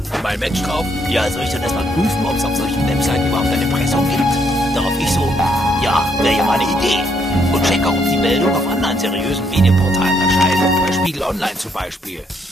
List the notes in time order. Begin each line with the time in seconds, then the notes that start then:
0.48 F#1 F#2 A#3 C#4 F#5
0.79 C#4
1.08 A#4
1.37 C#5
1.65 A#3 C#4 A#4 C#5 G#5
1.93 A#5
2.21 C#5
2.50 A#4
2.77 C#2 C#3 F#5
3.06 C#4
3.34 A#4
3.64 C#5
3.92 A#3 C#4 A#4 C#5 G#5
4.21 A#5
4.49 C#5
4.78 A#4 A#5
5.00 A#5
5.06 F1 F2 G#3 C#4 G#5
5.35 C#4
5.63 G#4
5.91 C#5
6.20 G#3 C#4 G#4 C#5
6.76 C#5 F#5
7.05 G#4
7.33 F1 F2 F5
7.61 C#4
7.89 G#4
8.17 C#5
8.45 G#3 C#4 G#4 C#5
8.73 G#5
9.01 C#5
9.27 G#4
9.54 F#1 F#2 F#3 C#4 A#5
9.81 C#4
10.08 F#4
10.34 C#5
10.61 F#3 C#4 F#4 C#5
10.88 F#5